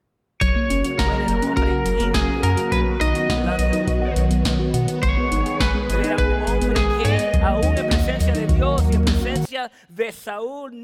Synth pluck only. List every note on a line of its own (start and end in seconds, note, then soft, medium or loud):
0.41 0.49 F#3 medium
0.56 0.63 A#3 medium
0.70 0.78 C#4 medium
0.85 0.92 F#4 medium
0.99 1.07 F#5 medium
1.14 1.21 F#3 medium
1.42 1.50 C#4 medium
1.57 1.65 F#4 medium
1.71 1.79 F#5 medium
1.86 1.93 F#3 medium
2.00 2.08 A#3 medium
2.29 2.37 F#4 medium
2.43 2.51 F#5 medium
2.58 2.65 F#3 medium
2.72 2.80 F#3 medium
2.86 2.94 B3 medium
3.01 3.09 D#4 medium
3.15 3.23 F#4 medium
3.30 3.37 F#5 medium
3.44 3.52 F#3 medium
3.73 3.81 D#4 medium
3.87 3.95 F#4 medium
4.02 4.09 F#5 medium
4.16 4.24 F#3 medium
4.31 4.38 B3 medium
4.59 4.67 F#4 medium
4.74 4.82 F#5 medium
4.88 4.96 F#3 medium
5.03 5.11 G#3 medium
5.17 5.25 B3 medium
5.32 5.39 D#4 medium
5.46 5.54 G#4 medium
5.61 5.68 G#5 medium
5.75 5.83 G#3 medium
6.04 6.12 D#4 medium
6.18 6.26 G#4 medium
6.33 6.40 G#5 medium
6.47 6.55 G#3 medium
6.62 6.69 B3 medium
6.90 6.98 G#4 medium
7.05 7.12 G#5 medium
7.19 7.27 G#3 medium
7.34 7.41 F#3 medium
7.48 7.56 A#3 medium
7.62 7.70 D#4 medium
7.77 7.85 F#4 medium
7.91 7.99 F#5 medium
8.06 8.13 F#3 medium
8.35 8.42 D#4 medium
8.49 8.57 F#4 medium
8.63 8.71 F#5 medium
8.78 8.86 F#3 medium
8.92 9.00 A#3 medium
9.21 9.29 F#4 medium
9.36 9.43 F#5 medium